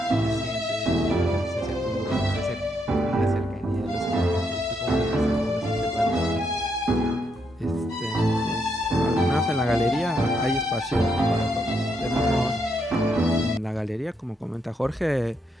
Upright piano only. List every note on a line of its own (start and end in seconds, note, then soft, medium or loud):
0.10 0.32 A1 medium
0.10 0.32 A2 medium
0.10 0.32 C3 medium
0.10 0.32 E3 medium
0.10 0.32 A3 medium
0.10 0.32 E4 medium
0.86 1.07 E1 medium
0.86 1.07 E2 medium
0.86 1.07 C3 medium
0.86 1.08 E3 medium
0.86 1.08 A3 medium
0.86 1.08 E4 medium
1.11 1.33 F2 medium
1.11 1.33 C3 medium
1.11 1.33 F3 medium
1.11 1.33 G3 medium
1.11 1.33 F4 medium
1.61 1.83 C2 soft
1.61 1.83 C3 soft
1.61 1.83 F3 soft
1.61 1.83 G3 soft
1.61 1.83 F4 soft
1.93 2.00 E2 soft
1.99 2.06 F2 medium
2.05 2.12 F#2 medium
2.11 2.33 G1 medium
2.11 2.33 G2 medium
2.11 2.33 D3 medium
2.11 2.33 G3 medium
2.11 2.33 B3 medium
2.11 2.33 G4 medium
2.88 3.09 D2 medium
2.88 3.09 D3 medium
2.88 3.09 G3 medium
2.88 3.10 B3 medium
2.88 3.10 G4 medium
3.13 3.34 G1 medium
3.13 3.34 G2 medium
3.13 3.34 E3 medium
3.13 3.34 G3 medium
3.13 3.34 C4 medium
3.13 3.34 G4 medium
3.63 3.85 G1 medium
3.63 3.85 G2 medium
3.63 3.84 E3 soft
3.63 3.84 G3 soft
3.63 3.85 C4 soft
3.63 3.85 G4 soft
3.95 4.01 D2 soft
4.00 4.07 D#2 medium
4.07 4.13 E2 medium
4.12 4.34 F2 medium
4.12 4.34 F3 medium
4.12 4.34 A3 medium
4.12 4.34 C4 medium
4.12 4.34 A4 medium
4.87 5.08 C2 medium
4.87 5.09 C3 medium
4.87 5.08 F3 medium
4.87 5.08 A3 medium
4.87 5.08 C4 medium
4.87 5.09 A4 medium
5.12 5.34 D2 medium
5.12 5.34 D3 medium
5.12 5.33 F3 medium
5.12 5.33 A3 medium
5.12 5.34 D4 medium
5.12 5.34 A4 medium
5.62 5.83 A1 medium
5.62 5.83 A2 medium
5.62 5.83 F3 soft
5.62 5.83 A3 soft
5.62 5.83 D4 soft
5.62 5.83 A4 soft
5.93 6.00 C#2 soft
6.00 6.06 D2 medium
6.06 6.12 D#2 medium
6.12 6.33 E2 medium
6.12 6.33 E3 medium
6.12 6.33 G#3 medium
6.12 6.33 B3 medium
6.12 6.33 G#4 medium
6.87 7.08 B1 medium
6.87 7.08 B2 medium
6.87 7.08 E3 medium
6.87 7.08 G#3 medium
6.87 7.08 B3 medium
6.87 7.08 G#4 medium
7.63 7.84 E2 soft
7.63 7.84 E3 soft
7.63 7.84 G#3 soft
7.63 7.84 B3 soft
7.63 7.84 G#4 soft
8.14 8.36 A1 medium
8.14 8.36 A2 medium
8.14 8.36 E3 medium
8.14 8.36 A3 medium
8.14 8.36 C4 medium
8.14 8.36 A4 medium
8.91 9.12 E1 medium
8.91 9.12 E2 medium
8.91 9.12 E3 medium
8.91 9.12 A3 medium
8.91 9.12 C4 medium
8.91 9.12 A4 medium
9.16 9.37 F2 medium
9.16 9.37 F3 medium
9.16 9.37 A3 medium
9.16 9.37 C4 medium
9.16 9.37 G4 medium
9.67 9.88 C2 medium
9.67 9.88 C3 medium
9.67 9.88 F3 soft
9.67 9.88 A3 soft
9.67 9.88 C4 soft
9.67 9.88 G4 soft
10.17 10.38 A#1 medium
10.17 10.38 A#2 medium
10.17 10.38 D3 medium
10.17 10.38 A#3 medium
10.17 10.38 C4 medium
10.17 10.39 F4 medium
10.92 11.13 F1 medium
10.92 11.13 F2 medium
10.92 11.13 D3 medium
10.92 11.13 A#3 medium
10.92 11.13 C4 medium
10.92 11.14 F4 medium
11.17 11.38 A1 medium
11.17 11.38 A2 medium
11.17 11.38 F3 medium
11.17 11.38 A3 medium
11.17 11.38 C4 medium
11.17 11.38 G4 medium
11.67 11.88 A1 medium
11.67 11.88 A2 medium
11.67 11.88 F3 soft
11.67 11.88 A3 soft
11.67 11.88 C4 soft
11.67 11.88 G4 soft
11.98 12.04 B1 soft
12.04 12.10 C2 medium
12.10 12.16 C#2 medium
12.15 12.37 D2 medium
12.15 12.37 D3 medium
12.15 12.37 F3 medium
12.15 12.37 A3 medium
12.15 12.37 D4 medium
12.15 12.37 A4 medium
12.91 13.12 A1 medium
12.91 13.12 A2 medium
12.91 13.12 F3 medium
12.91 13.12 A3 medium
12.91 13.12 D4 medium
12.91 13.12 A4 medium
13.15 13.36 E2 medium
13.15 13.36 E3 medium
13.15 13.36 B3 medium
13.15 13.36 D4 medium
13.15 13.36 G#4 medium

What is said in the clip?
recientes de, de la licenciatura, que se hace con una cercanía a los emergentes. ¿Tú cómo lo has visto? ¿Cómo lo has observado? Este, pues al menos en la galería hay espacio para todos. Tenemos uh -huh. en la galería, como comenta Jorge,